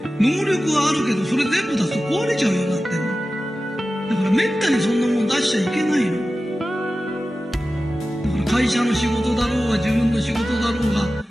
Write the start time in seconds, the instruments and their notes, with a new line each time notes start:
Already playing: clean electric guitar G3 B3 D4
0.03 clean electric guitar D3 F#4, french horn section D3 F#3 A3 C#4 A4, electric slide guitar E4
0.27 clean electric guitar C#4
0.50 clean electric guitar A3
0.73 clean electric guitar C#4
0.97 clean electric guitar A3, electric slide guitar F#4
1.21 clean electric guitar C#4
1.44 clean electric guitar A3, electric slide guitar A4
1.67 clean electric guitar C#4
1.91 clean electric guitar D3 F#4, electric slide guitar C#5
2.15 clean electric guitar C#4
2.38 clean electric guitar A3
2.61 clean electric guitar C#4
2.85 clean electric guitar A3, electric slide guitar B4
3.09 clean electric guitar C#4
3.32 clean electric guitar A3
3.56 clean electric guitar C#4
3.78 french horn section D3 G3 B3 B4, clean electric guitar G3, electric slide guitar A4
4.03 clean electric guitar D4
4.26 clean electric guitar B3
4.49 clean electric guitar D4
4.72 clean electric guitar B3, electric slide guitar G4
4.96 clean electric guitar D4
5.19 clean electric guitar B3
5.33 electric slide guitar F#4
5.42 clean electric guitar D4
5.66 clean electric guitar G3 F#4, french horn section E4, electric slide guitar F#4
5.90 clean electric guitar D4
6.13 clean electric guitar B3
6.37 clean electric guitar D4
6.60 clean electric guitar B3, electric slide guitar F#4
6.84 clean electric guitar D4
7.07 clean electric guitar B3
7.31 clean electric guitar D4
7.53 picked electric bass D2, clean electric guitar D3 F#4, french horn section F#3 A3 C#4 A4, electric slide guitar E4, kick, closed hi-hat
7.77 clean electric guitar C#4
8.00 clean electric guitar A3, closed hi-hat
8.24 picked electric bass D2, clean electric guitar C#4
8.47 clean electric guitar A3, electric slide guitar F#4, snare, closed hi-hat
8.71 clean electric guitar C#4
8.94 picked electric bass D2, clean electric guitar A3, electric slide guitar A4, closed hi-hat
9.18 clean electric guitar C#4
9.41 picked electric bass D2, clean electric guitar D3 F#4, french horn section C#4, electric slide guitar C#5, kick, closed hi-hat
9.65 clean electric guitar C#4
9.88 picked electric bass D2, clean electric guitar A3, closed hi-hat
10.12 clean electric guitar C#4
10.35 picked electric bass D2, clean electric guitar A3, electric slide guitar B4, snare, closed hi-hat
10.59 clean electric guitar C#4
10.81 picked electric bass D2, clean electric guitar A3, closed hi-hat
11.05 clean electric guitar C#4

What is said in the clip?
能力はあるけど、それ全部出すと壊れちゃうようになってんの。だからめったにそんなもん出しちゃいけないの。だから会社の仕事だろうが自分の仕事だろうが